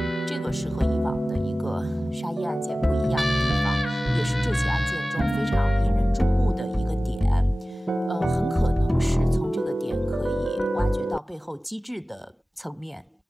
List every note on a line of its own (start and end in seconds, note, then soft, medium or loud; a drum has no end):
0.00 0.81 E3 medium
0.00 0.81 B3 medium
0.00 0.61 F#4 medium
0.00 0.81 G4 medium
0.00 0.47 B4 medium
0.00 0.81 D5 medium
0.00 0.81 F#5 medium
0.47 0.73 C#2 medium
0.80 1.07 D2 loud
0.80 1.86 D3 medium
0.80 1.86 A3 medium
0.80 1.86 C4 medium
0.80 1.86 F#4 medium
0.80 1.86 B4 medium
0.80 1.86 E5 medium
1.14 muted upright bass stroke soft
1.35 1.82 F#2 medium
1.82 2.08 E2 medium
2.37 2.49 F#4 medium
2.37 2.48 D5 medium
2.49 2.68 A4 medium
2.49 2.68 F#5 medium
2.70 2.82 E5 medium
2.82 2.99 D2 medium
2.82 3.39 D3 medium
2.82 3.39 A3 medium
2.82 2.90 E4 medium
2.82 3.39 C5 medium
2.82 3.40 E5 loud
2.89 3.42 F#4 medium
3.04 3.14 C2 medium
3.17 3.43 C2 medium
3.17 3.86 D5 loud
3.49 3.77 C#2 loud
3.49 4.55 C#3 medium
3.49 4.55 G#3 medium
3.49 4.55 D4 medium
3.49 4.55 B4 medium
3.49 4.56 F5 medium
3.85 4.51 B4 loud
4.05 4.81 B1 medium
4.52 5.22 C#5 loud
5.17 5.45 D2 medium
5.17 5.51 C#3 medium
5.17 5.52 G#3 medium
5.17 5.52 B3 medium
5.17 5.52 D4 medium
5.17 5.87 A#4 medium
5.17 5.52 F5 medium
5.52 5.86 G1 loud
5.52 6.08 G3 medium
5.52 6.09 G4 medium
5.52 6.09 A#4 medium
5.52 6.09 C#5 medium
5.52 6.09 F5 medium
5.86 6.13 F1 medium
6.19 6.46 F#1 loud
6.19 7.25 F#3 medium
6.19 7.25 E4 medium
6.19 7.25 A4 medium
6.19 7.25 C5 medium
6.19 7.26 F#5 medium
6.53 muted upright bass stroke soft
6.74 7.11 A1 medium
7.21 7.47 F#1 medium
7.87 8.21 F#3 medium
7.87 8.20 E4 medium
7.87 8.21 A4 medium
7.87 8.21 C5 medium
7.87 8.21 F#5 medium
8.21 8.38 E1 medium
8.21 8.78 E3 medium
8.21 8.78 E4 medium
8.21 8.78 G4 medium
8.21 8.78 D5 medium
8.21 8.79 F#5 loud
8.56 8.72 E1 medium
8.76 8.86 G1 medium
8.88 9.32 E1 loud
8.88 9.36 G3 soft
8.88 9.36 D4 soft
8.88 9.24 E4 medium
8.88 9.22 F#4 medium
9.23 9.42 F#4 medium
9.44 9.56 A4 medium
9.44 muted upright bass stroke soft
9.57 9.91 B4 medium
9.91 10.44 F#1 medium
9.91 10.12 C5 medium
10.13 10.25 D5 medium
10.25 10.45 B4 medium
10.46 10.57 C5 medium
10.58 10.88 G3 soft
10.58 10.88 D4 soft
10.58 10.88 F#4 medium
10.58 11.14 B4 medium
10.58 muted upright bass stroke soft
10.79 10.89 G1 medium
11.12 11.18 A4 medium
11.12 muted upright bass stroke soft